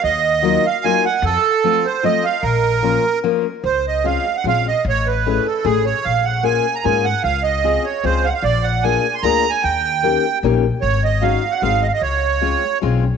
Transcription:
<<
  \new Staff \with { instrumentName = "Accordion" } { \time 3/4 \key bes \minor \tempo 4 = 150 ees''4. f''8 aes''8 ges''8 | a'4. c''8 ees''8 f''8 | bes'2 r4 | \key des \major c''8 ees''8 f''8. ges''16 f''8 ees''8 |
cis''8 ces''4 a'8 gis'8 cis''8 | f''8 ges''8 aes''8. bes''16 aes''8 ges''8 | f''8 ees''4 des''8 c''8 f''32 ges''32 f''16 | d''8 ges''8 aes''8. c'''16 \tuplet 3/2 { bes''4 aes''8 } |
g''2 r4 | des''8 ees''8 f''8. ges''16 f''8 ees''32 f''32 ees''16 | des''2 r4 | }
  \new Staff \with { instrumentName = "Steel-string acoustic guitar" } { \time 3/4 \key bes \minor r4 <ges bes ees' f'>8 r8 <ges bes ees' f'>8 r8 | r4 <f a c' f'>8 r8 <f a c' f'>8 r8 | r4 <f bes des' f'>8 r8 <f bes des' f'>8 r8 | \key des \major r4 <aes c' des' f'>8 r8 <aes c' des' f'>8 r8 |
r4 <a cis' e' gis'>8 r8 <a cis' e' gis'>8 r8 | r4 <bes des' f' aes'>8 r8 <bes des' f' aes'>8 r8 | r4 <c' des' f' aes'>8 r8 <c' des' f' aes'>8 r8 | r4 <bes d' f' aes'>8 r8 <bes d' f' aes'>8 r8 |
r4 <bes des' ees' g'>8 r8 <bes des' ees' g'>8 r8 | r4 <aes des' ees' ges'>8 r8 <aes c' ees' ges'>8 r8 | r4 <aes c' des' f'>8 r8 <aes c' des' f'>8 r8 | }
  \new Staff \with { instrumentName = "Upright bass" } { \clef bass \time 3/4 \key bes \minor ees,2 r4 | f,8 r2 r8 | bes,,2 r4 | \key des \major des,2 bes,,4 |
a,,2 a,,4 | bes,,2 aes,4 | des,2 des,4 | bes,,2 d,4 |
ees,2 bes,,4 | aes,,2 aes,,4 | des,2 ces,4 | }
>>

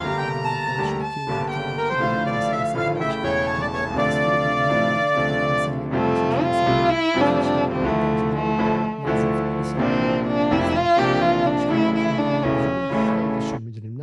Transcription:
<<
  \new Staff \with { instrumentName = "Bandoneon" } { \time 4/4 \key d \minor \tempo 4 = 123 f''16 g''8 a''4 r4. r16 bes'16 c''16~ | c''8 d''8 e''8 f''8 e''8 cis''8. d''16 cis''8 | d''2.~ d''8 r8 | r1 |
r1 | r1 | r1 | }
  \new Staff \with { instrumentName = "Violin" } { \time 4/4 \key d \minor bes''2 a''4 g''4 | f''2 g''4 a''4 | f''2.~ f''8 r8 | a4 f'4 \tuplet 3/2 { e'4 d'8~ d'16 d'8. c'8 } |
a4 a4. r4. | c'4 d'8 e'8 f'8 g'8 f'8 d'8 | e'8 e'8 d'8 cis'2 r8 | }
  \new Staff \with { instrumentName = "Grand piano" } { \clef bass \time 4/4 \key d \minor << { <g,, g, d g bes g'>4. <d, d g bes g'>8 r8 <g,, g, d g bes g'>4. | <a,, a, d f a f'>4. <a,, a, d f a f'>8 <a,, a, cis e a e'>8 <e,, e, cis e a e'>4. | <d, c d f a d'>4. <a,, a, c f a d'>8 r8 <d, c d f a d'>4. | <f, c f g a f'>4. <c, c g a f'>8 r8 <f, c f g a f'>4. |
<d, d f a e'>4. <a,, a, d f a e'>8 r8 <d, d f a e'>4. | <bes,, bes, c f bes d'>4. <f,, f, c f bes d'>8 r8 <bes,, bes, c f bes d'>4. | <a,, a, cis e a e'>4. <e,, e, cis e a e'>8 r8 <a,, a, cis e a e'>4. | } \\ { r1 | r2. r8 r32 b,,32 c,32 cis,32 | r1 | r2. r8 r32 b,,32 c,32 cis,32 |
r1 | r1 | r2. r8 r32 d,32 ees,32 r32 | } >> }
>>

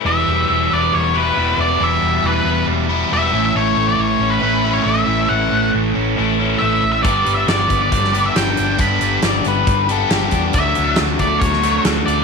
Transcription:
<<
  \new Staff \with { instrumentName = "Lead electric guitar" } { \time 4/4 \key e \dorian \tempo 4 = 137 e''4. d''8 cis''8 b'4 d''8 | e''4 b'4 r4 e''8. e''16 | cis''8. d''16 cis''8. b'4 cis''16 e''4 | fis''4 r2 e''8. e''16 |
d''8. e''16 d''8. d''4 e''16 g''4 | b''4 r2. | e''4 r8 d''8 cis''4 r8 d''8 | }
  \new Staff \with { instrumentName = "Lead electric guitar" } { \time 4/4 \key e \dorian r1 | r1 | r1 | r1 |
r1 | r4 d''8 b'4 a'8 g'8. r16 | r1 | }
  \new Staff \with { instrumentName = "Overdriven electric guitar" } { \clef bass \time 4/4 \key e \dorian <e, b, e g b e'>2~ <e, b, e g b e'>8 <e, b, e g b e'>8 <e, b, e g b e'>4 | <e, b, e g b e'>2~ <e, b, e g b e'>8 <e, b, e g b e'>8 <e, b, e g b e'>8 <a, e a cis' e'>8~ | <a, e a cis' e'>2 <a, e a cis' e'>8 <a, e a cis' e'>4 <a, e a cis' e'>8~ | <a, e a cis' e'>2 <a, e a cis' e'>8 <a, e a cis' e'>4 r8 |
<g, d g b d' g'>2~ <g, d g b d' g'>8 <g, d g b d' g'>8 <g, d g b d' g'>4 | <g, d g b d' g'>2~ <g, d g b d' g'>8 <g, d g b d' g'>8 <g, d g b d' g'>4 | <d fis a d' fis'>2~ <d fis a d' fis'>8 <d fis a d' fis'>8 <d fis a d' fis'>4 | }
  \new Staff \with { instrumentName = "Overdriven electric guitar" } { \clef bass \time 4/4 \key e \dorian e8 g8 e8 b8 g8 b8 g8 e'8 | e8 g8 e8 b8 g8 b8 g8 a,8 | a,8 a8 e8 cis'8 a8 cis'8 a8 e'8 | a,8 a8 e8 cis'8 a8 cis'8 a8 e'8 |
g,8 g8 d8 b8 g8 b8 g8 d'8 | g,8 g8 d8 b8 g8 b8 g8 d'8 | d8 fis8 d8 a8 fis8 a8 fis8 d'8 | }
  \new Staff \with { instrumentName = "Fingered electric bass" } { \clef bass \time 4/4 \key e \dorian e,,8 e,,8 e,,8 e,,8 e,,4 e,,8 e,,8 | e,,8 e,,8 e,,8 e,,8 e,,4 e,,8 a,,8 | a,,8 a,,8 a,,8 a,,8 a,,4 a,,8 a,,8 | a,,8 a,,8 a,,8 a,,8 a,,4 a,,8 a,,8 |
g,,8 g,,8 g,,8 g,,8 g,,4 g,,8 g,,8 | g,,8 g,,8 g,,8 g,,8 g,,4 g,,8 e,8 | d,8 d,8 d,8 d,8 d,4 d,8 d,8 | }
  \new DrumStaff \with { instrumentName = "Drums" } \drummode { \time 4/4 r4 r4 r4 r4 | r4 r4 r4 r4 | r4 r4 r4 r4 | r4 r4 r4 r4 |
<hh bd>8 hh8 <hh sn>8 <hh bd>8 <hh bd>16 sn16 hh8 <hh sn>8 hh8 | <hh bd>8 hh8 <hh sn>8 hh8 <hh bd>8 hh8 <hh sn>8 <hh bd>8 | <hh bd>8 hh8 <hh sn>8 <hh bd>8 <hh bd>16 sn16 <hh sn>8 <hh sn>8 hh8 | }
>>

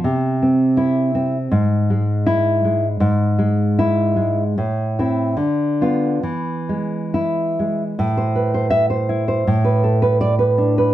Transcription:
\new Staff \with { instrumentName = "Nylon-string guitar" } { \time 2/4 \key c \major \tempo 4 = 79 << { r4 e'4 | \key e \phrygian r4 e'4 | r4 e'4 | r8 e'8 r8 f'8 |
r4 e'4 | r4 e''8 r8 | r4 d''8 r8 | } \\ { c8 c'4 c'8 | gis,8 gis4 gis8 | gis,8 gis4 gis8 | a,8 c'8 d8 b8 |
e8 gis4 gis8 | a,16 c''16 b'16 c''8 c''16 e'16 c''16 | a,16 b'16 a'16 b'8 b'16 d'16 b'16 | } >> }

